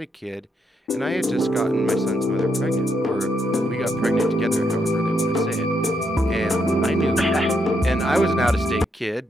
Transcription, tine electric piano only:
0, 0, Header, 1, 2, 480
1, 0, Start_track
1, 0, Key_signature, 0, "major"
1, 0, Tempo, 659341
1, 654, Time_signature, 4, 2, 24, 8
1, 6437, End_track
2, 0, Start_track
2, 0, Title_t, "Tine electric piano"
2, 0, Program_c, 0, 4
2, 644, Note_on_c, 0, 60, 58
2, 646, Note_on_c, 0, 62, 58
2, 647, Note_on_c, 0, 64, 55
2, 652, Note_on_c, 0, 67, 55
2, 656, Note_on_c, 0, 71, 67
2, 783, Control_c, 0, 64, 127
2, 984, Note_off_c, 0, 60, 0
2, 985, Note_off_c, 0, 62, 0
2, 986, Note_off_c, 0, 64, 0
2, 988, Note_off_c, 0, 67, 0
2, 991, Note_off_c, 0, 71, 0
2, 1001, Note_on_c, 0, 60, 81
2, 1010, Note_on_c, 0, 62, 79
2, 1016, Note_on_c, 0, 64, 77
2, 1024, Note_on_c, 0, 67, 82
2, 1028, Note_on_c, 0, 69, 99
2, 2538, Note_off_c, 0, 60, 0
2, 2542, Note_off_c, 0, 62, 0
2, 2545, Note_off_c, 0, 64, 0
2, 2549, Note_off_c, 0, 67, 0
2, 2551, Note_off_c, 0, 69, 0
2, 2568, Note_on_c, 0, 57, 75
2, 2572, Note_on_c, 0, 64, 67
2, 2574, Note_on_c, 0, 60, 73
2, 2574, Note_on_c, 0, 67, 68
2, 2580, Note_on_c, 0, 71, 88
2, 2582, Control_c, 0, 64, 0
2, 2653, Note_off_c, 0, 57, 0
2, 2655, Note_off_c, 0, 64, 0
2, 2656, Note_off_c, 0, 60, 0
2, 2656, Note_off_c, 0, 67, 0
2, 2659, Note_off_c, 0, 71, 0
2, 2726, Control_c, 0, 64, 127
2, 2925, Note_on_c, 0, 57, 84
2, 2929, Note_on_c, 0, 60, 85
2, 2936, Note_on_c, 0, 64, 82
2, 2939, Note_on_c, 0, 67, 82
2, 2950, Note_on_c, 0, 71, 93
2, 4233, Note_off_c, 0, 57, 0
2, 4235, Note_off_c, 0, 60, 0
2, 4239, Note_off_c, 0, 64, 0
2, 4240, Note_off_c, 0, 67, 0
2, 4246, Note_off_c, 0, 71, 0
2, 4264, Control_c, 0, 64, 0
2, 4407, Control_c, 0, 64, 127
2, 4487, Note_on_c, 0, 55, 65
2, 4487, Note_on_c, 0, 60, 63
2, 4493, Note_on_c, 0, 64, 61
2, 4497, Note_on_c, 0, 65, 58
2, 4500, Note_on_c, 0, 69, 70
2, 4826, Note_off_c, 0, 55, 0
2, 4826, Note_off_c, 0, 60, 0
2, 4829, Note_off_c, 0, 64, 0
2, 4831, Note_off_c, 0, 65, 0
2, 4833, Note_off_c, 0, 69, 0
2, 4843, Note_on_c, 0, 55, 89
2, 4850, Note_on_c, 0, 60, 83
2, 4856, Note_on_c, 0, 64, 89
2, 4861, Note_on_c, 0, 65, 81
2, 4870, Note_on_c, 0, 67, 101
2, 6378, Note_off_c, 0, 55, 0
2, 6382, Note_off_c, 0, 60, 0
2, 6385, Note_off_c, 0, 64, 0
2, 6387, Note_off_c, 0, 65, 0
2, 6392, Note_off_c, 0, 67, 0
2, 6413, Note_on_c, 0, 55, 83
2, 6423, Control_c, 0, 64, 0
2, 6437, Note_off_c, 0, 55, 0
2, 6437, End_track
0, 0, End_of_file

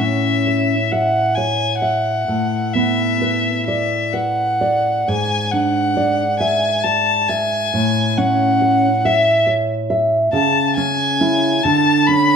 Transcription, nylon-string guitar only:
0, 0, Header, 1, 2, 480
1, 0, Start_track
1, 0, Key_signature, 3, "major"
1, 0, Tempo, 918836
1, 1192, Time_signature, 6, 3, 24, 8
1, 3115, Tempo, 882353
1, 4555, Tempo, 864553
1, 6633, End_track
2, 0, Start_track
2, 0, Title_t, "Nylon-string guitar"
2, 0, Program_c, 0, 24
2, 0, Note_on_c, 0, 45, 31
2, 0, Note_on_c, 0, 61, 24
2, 245, Note_on_c, 0, 73, 22
2, 386, Note_off_c, 0, 61, 0
2, 482, Note_on_c, 0, 76, 28
2, 623, Note_off_c, 0, 73, 0
2, 718, Note_on_c, 0, 73, 26
2, 857, Note_off_c, 0, 76, 0
2, 951, Note_on_c, 0, 76, 26
2, 1096, Note_off_c, 0, 73, 0
2, 1170, Note_off_c, 0, 45, 0
2, 1191, Note_off_c, 0, 76, 0
2, 1192, Note_on_c, 0, 45, 31
2, 1437, Note_on_c, 0, 59, 26
2, 1680, Note_on_c, 0, 71, 27
2, 1820, Note_off_c, 0, 59, 0
2, 1922, Note_on_c, 0, 74, 30
2, 2062, Note_off_c, 0, 71, 0
2, 2160, Note_on_c, 0, 71, 24
2, 2306, Note_off_c, 0, 74, 0
2, 2409, Note_on_c, 0, 74, 29
2, 2551, Note_off_c, 0, 71, 0
2, 2626, Note_off_c, 0, 45, 0
2, 2650, Note_off_c, 0, 74, 0
2, 2654, Note_on_c, 0, 44, 35
2, 2890, Note_on_c, 0, 62, 29
2, 3118, Note_on_c, 0, 74, 29
2, 3260, Note_off_c, 0, 62, 0
2, 3355, Note_on_c, 0, 76, 33
2, 3498, Note_off_c, 0, 74, 0
2, 3593, Note_on_c, 0, 74, 29
2, 3740, Note_off_c, 0, 76, 0
2, 3838, Note_on_c, 0, 76, 34
2, 3982, Note_off_c, 0, 74, 0
2, 4060, Note_off_c, 0, 44, 0
2, 4079, Note_off_c, 0, 76, 0
2, 4080, Note_on_c, 0, 45, 36
2, 4321, Note_on_c, 0, 61, 32
2, 4557, Note_on_c, 0, 73, 31
2, 4702, Note_off_c, 0, 61, 0
2, 4800, Note_on_c, 0, 76, 36
2, 4942, Note_off_c, 0, 73, 0
2, 5030, Note_on_c, 0, 73, 33
2, 5179, Note_off_c, 0, 76, 0
2, 5271, Note_on_c, 0, 76, 36
2, 5412, Note_off_c, 0, 73, 0
2, 5488, Note_off_c, 0, 45, 0
2, 5509, Note_off_c, 0, 76, 0
2, 5510, Note_on_c, 0, 49, 43
2, 5756, Note_on_c, 0, 61, 38
2, 5989, Note_off_c, 0, 61, 0
2, 5996, Note_on_c, 0, 61, 33
2, 5999, Note_on_c, 0, 64, 36
2, 6214, Note_off_c, 0, 49, 0
2, 6215, Note_off_c, 0, 61, 0
2, 6216, Note_off_c, 0, 64, 0
2, 6242, Note_on_c, 0, 50, 52
2, 6484, Note_on_c, 0, 61, 38
2, 6633, Note_off_c, 0, 50, 0
2, 6633, Note_off_c, 0, 61, 0
2, 6633, End_track
0, 0, End_of_file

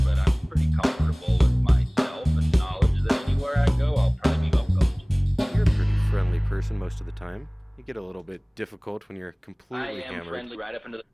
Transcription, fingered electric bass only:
0, 0, Header, 1, 3, 480
1, 0, Start_track
1, 0, Tempo, 568720
1, 1185, Time_signature, 4, 2, 24, 8
1, 9294, End_track
2, 0, Start_track
2, 0, Title_t, "Fingered electric bass"
2, 0, Program_c, 0, 33
2, 0, Note_on_c, 0, 36, 86
2, 176, Note_off_c, 0, 36, 0
2, 466, Note_on_c, 0, 39, 80
2, 655, Note_off_c, 0, 39, 0
2, 840, Note_on_c, 0, 39, 82
2, 923, Note_off_c, 0, 39, 0
2, 1081, Note_on_c, 0, 34, 93
2, 1163, Note_off_c, 0, 34, 0
2, 1184, Note_on_c, 0, 35, 118
2, 1373, Note_off_c, 0, 35, 0
2, 1423, Note_on_c, 0, 35, 98
2, 1529, Note_off_c, 0, 35, 0
2, 1905, Note_on_c, 0, 39, 95
2, 2093, Note_off_c, 0, 39, 0
2, 2380, Note_on_c, 0, 30, 88
2, 2570, Note_off_c, 0, 30, 0
2, 2762, Note_on_c, 0, 30, 99
2, 2843, Note_off_c, 0, 30, 0
2, 3002, Note_on_c, 0, 34, 96
2, 3100, Note_off_c, 0, 34, 0
2, 3100, Note_on_c, 0, 35, 122
2, 3289, Note_off_c, 0, 35, 0
2, 3344, Note_on_c, 0, 35, 84
2, 3448, Note_off_c, 0, 35, 0
2, 3584, Note_on_c, 0, 39, 89
2, 3771, Note_off_c, 0, 39, 0
2, 3955, Note_on_c, 0, 42, 93
2, 4038, Note_off_c, 0, 42, 0
2, 4302, Note_on_c, 0, 30, 81
2, 4490, Note_off_c, 0, 30, 0
2, 4680, Note_on_c, 0, 33, 91
2, 4761, Note_off_c, 0, 33, 0
2, 4781, Note_on_c, 0, 32, 91
2, 8177, Note_off_c, 0, 32, 0
2, 9294, End_track
3, 0, Start_track
3, 0, Title_t, "Muted fingered electric bass strokes"
3, 365, Note_on_c, 9, 29, 46
3, 449, Note_off_c, 9, 29, 0
3, 706, Note_on_c, 9, 29, 42
3, 791, Note_off_c, 9, 29, 0
3, 2282, Note_on_c, 9, 29, 44
3, 2366, Note_off_c, 9, 29, 0
3, 4195, Note_on_c, 9, 29, 46
3, 4279, Note_off_c, 9, 29, 0
3, 4545, Note_on_c, 9, 29, 50
3, 4629, Note_off_c, 9, 29, 0
3, 9294, End_track
0, 0, End_of_file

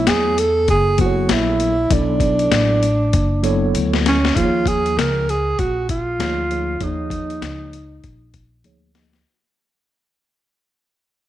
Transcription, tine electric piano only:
0, 0, Header, 1, 2, 480
1, 0, Start_track
1, 0, Tempo, 612245
1, 1494, Time_signature, 4, 2, 24, 8
1, 8847, End_track
2, 0, Start_track
2, 0, Title_t, "Tine electric piano"
2, 0, Program_c, 0, 4
2, 0, Note_on_c, 0, 54, 68
2, 0, Note_on_c, 0, 57, 65
2, 0, Note_on_c, 0, 59, 66
2, 0, Note_on_c, 0, 64, 68
2, 0, Note_on_c, 0, 73, 82
2, 317, Note_off_c, 0, 54, 0
2, 318, Note_off_c, 0, 59, 0
2, 318, Note_off_c, 0, 64, 0
2, 322, Note_off_c, 0, 57, 0
2, 323, Note_off_c, 0, 73, 0
2, 768, Note_on_c, 0, 54, 71
2, 773, Note_on_c, 0, 59, 64
2, 774, Note_on_c, 0, 64, 64
2, 778, Note_on_c, 0, 69, 63
2, 779, Note_on_c, 0, 72, 62
2, 828, Note_on_c, 0, 73, 77
2, 839, Note_off_c, 0, 72, 0
2, 1344, Note_off_c, 0, 54, 0
2, 1347, Note_off_c, 0, 59, 0
2, 1347, Note_off_c, 0, 64, 0
2, 1349, Note_off_c, 0, 69, 0
2, 1374, Note_off_c, 0, 73, 0
2, 1493, Note_on_c, 0, 54, 73
2, 1494, Note_on_c, 0, 59, 66
2, 1496, Note_on_c, 0, 64, 67
2, 1502, Note_on_c, 0, 69, 65
2, 1505, Note_on_c, 0, 74, 80
2, 2240, Note_off_c, 0, 54, 0
2, 2241, Note_off_c, 0, 59, 0
2, 2242, Note_off_c, 0, 64, 0
2, 2245, Note_off_c, 0, 69, 0
2, 2246, Note_off_c, 0, 74, 0
2, 2686, Note_on_c, 0, 54, 83
2, 2691, Note_on_c, 0, 59, 75
2, 2691, Note_on_c, 0, 64, 75
2, 2695, Note_on_c, 0, 69, 77
2, 2701, Note_on_c, 0, 73, 95
2, 3263, Note_off_c, 0, 54, 0
2, 3266, Note_off_c, 0, 59, 0
2, 3266, Note_off_c, 0, 64, 0
2, 3268, Note_off_c, 0, 69, 0
2, 3271, Note_off_c, 0, 73, 0
2, 3414, Note_on_c, 0, 53, 69
2, 3418, Note_on_c, 0, 58, 62
2, 3421, Note_on_c, 0, 63, 62
2, 3423, Note_on_c, 0, 68, 63
2, 3426, Note_on_c, 0, 72, 60
2, 3479, Note_on_c, 0, 73, 78
2, 3482, Note_off_c, 0, 72, 0
2, 4161, Note_off_c, 0, 53, 0
2, 4163, Note_off_c, 0, 58, 0
2, 4165, Note_off_c, 0, 63, 0
2, 4166, Note_off_c, 0, 68, 0
2, 4194, Note_off_c, 0, 73, 0
2, 4850, Note_on_c, 0, 53, 70
2, 4853, Note_on_c, 0, 58, 60
2, 4858, Note_on_c, 0, 63, 60
2, 4859, Note_on_c, 0, 68, 63
2, 4860, Note_on_c, 0, 73, 73
2, 5050, Note_off_c, 0, 53, 0
2, 5051, Note_off_c, 0, 58, 0
2, 5054, Note_off_c, 0, 63, 0
2, 5054, Note_off_c, 0, 68, 0
2, 5054, Note_off_c, 0, 73, 0
2, 5094, Note_on_c, 0, 53, 64
2, 5096, Note_on_c, 0, 58, 58
2, 5099, Note_on_c, 0, 63, 58
2, 5102, Note_on_c, 0, 68, 59
2, 5103, Note_on_c, 0, 73, 66
2, 5292, Note_off_c, 0, 53, 0
2, 5293, Note_off_c, 0, 58, 0
2, 5294, Note_off_c, 0, 63, 0
2, 5296, Note_off_c, 0, 68, 0
2, 5296, Note_off_c, 0, 73, 0
2, 5331, Note_on_c, 0, 53, 62
2, 5332, Note_on_c, 0, 58, 59
2, 5336, Note_on_c, 0, 63, 60
2, 5337, Note_on_c, 0, 68, 64
2, 5341, Note_on_c, 0, 73, 74
2, 6079, Note_off_c, 0, 53, 0
2, 6080, Note_off_c, 0, 58, 0
2, 6082, Note_off_c, 0, 63, 0
2, 6083, Note_off_c, 0, 68, 0
2, 6085, Note_off_c, 0, 73, 0
2, 6773, Note_on_c, 0, 53, 76
2, 6778, Note_on_c, 0, 63, 67
2, 6779, Note_on_c, 0, 58, 66
2, 6784, Note_on_c, 0, 68, 66
2, 6788, Note_on_c, 0, 73, 86
2, 6971, Note_off_c, 0, 53, 0
2, 6974, Note_off_c, 0, 58, 0
2, 6974, Note_off_c, 0, 63, 0
2, 6977, Note_off_c, 0, 68, 0
2, 6978, Note_off_c, 0, 73, 0
2, 7011, Note_on_c, 0, 53, 68
2, 7014, Note_on_c, 0, 58, 67
2, 7019, Note_on_c, 0, 63, 67
2, 7019, Note_on_c, 0, 75, 73
2, 7021, Note_on_c, 0, 68, 63
2, 7210, Note_off_c, 0, 53, 0
2, 7212, Note_off_c, 0, 58, 0
2, 7214, Note_off_c, 0, 63, 0
2, 7214, Note_off_c, 0, 75, 0
2, 7215, Note_off_c, 0, 68, 0
2, 8847, End_track
0, 0, End_of_file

